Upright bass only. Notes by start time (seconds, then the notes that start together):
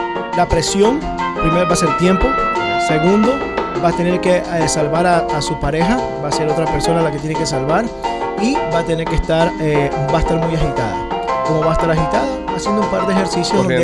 Already playing: G1
0.33 C2
0.67 E2
0.84 F2
1.69 C2
2.21 G1
3.06 C2
3.41 E2
3.58 F2
4.44 C2
4.95 G1
5.80 C2
6.15 E2
6.32 F2
7.18 C2
7.69 G1
8.54 C2
8.89 E2
9.06 F2
9.91 C2
10.43 G1
11.28 C2
11.62 E2
11.79 F2
12.65 C2
13.16 G1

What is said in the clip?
La presión, primero va a ser tiempo. Segundo, va a tener que eh, salvar a, a su pareja, va a ser otra persona la que tiene que salvar y va a tener que estar, eh, va a estar muy agitada. ¿Cómo va a estar agitada? Haciendo un par de ejercicios